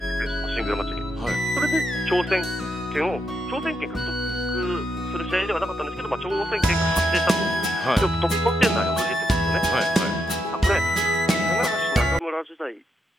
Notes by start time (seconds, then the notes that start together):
Already playing: F#1 F#2 C#3 F#3 C#4 E4 G#6
0.26 E4 F#6
0.59 G#2 E6
0.93 A2
1.26 B1 B2 F#3 B3 D#4 F#4 B6
1.61 B3
1.93 F#3 D#4 G#6
2.27 E4 F#6
2.43 F#4
2.60 F#2 B3 D#6
2.95 F#4
3.28 F#3 D#4 C#6
3.63 B3
3.95 B1 B2 F#4 F#6
4.29 B3
4.62 F#3 D#4 D#6
4.97 F#4
5.29 F#2 B3 D6
5.47 D#6
5.64 F#4
5.97 C#3
6.30 D#3 A5 F#6
6.62 E2 E3 G#3 B3 E4 G#4 B4 E5 B5 G#6, kick, snare, crash, shaker
6.95 E2 E3 B3 E4 G#4 G#5, snare, shaker
7.14 snare
7.29 E3 G#3 B3 E4 G#4 B4 E5 B5, snare, clap, shaker
7.63 E3 G#3 B3 E4 G#4 B4 F#5 E6, snare, shaker
7.79 B3 E4 G#4
7.97 E2 G#3 B3 E4 B4 E5 G#5 B5 E6, kick, snare, shaker
8.29 E3 B3 E4 G#4, snare, shaker
8.47 shaker
8.62 E3 G#3 B3 E4 G#4 B4 E5 G#5 E6, snare, clap, shaker
8.95 E3 B3 E4 G#4 C#6 A6, snare, shaker
9.12 B3 E4 G#4, shaker
9.28 E2 E3 G#3 B3 E4 G#4 B4 E5 B5 G#6, kick, snare, shaker
9.61 E2 E3 B3 E4 G#4 G#5, snare, shaker
9.80 snare
9.95 E3 G#3 B3 E4 G#4 B4 B5, snare, clap, shaker
10.27 E3 G#3 B3 E4 G#4 B4 E5 E6, snare, shaker
10.45 B3 E4 G#4
10.62 E2 G#3 B3 E4 B4 E5 B5 E6 B6, kick, snare, shaker
10.95 E3 B3 E4 G#4, snare, shaker
11.14 shaker
11.28 E3 G#3 B3 E4 G#4 B4 E5 F#5 E6 C#7, snare, clap, shaker
11.34 B6
11.61 E3 B3 E4 G#4 C#6 B6, snare, shaker
11.68 A6
11.78 B3 E4 G#4, shaker
11.95 C#2 C#3 F3 G#3 B3 C#4 F4 G#4 B4 C#5 F6 C#7, kick, snare, shaker
12.01 B6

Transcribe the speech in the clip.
選手選手とのシングルマッチに。はい。それで挑戦権を、挑戦権獲得する試合ではなかったんですけど、まあ、挑戦権が発生したという、はい。トップコンテンダーに躍り出てるんですよね。はいはい。あこれ、棚橋中村時代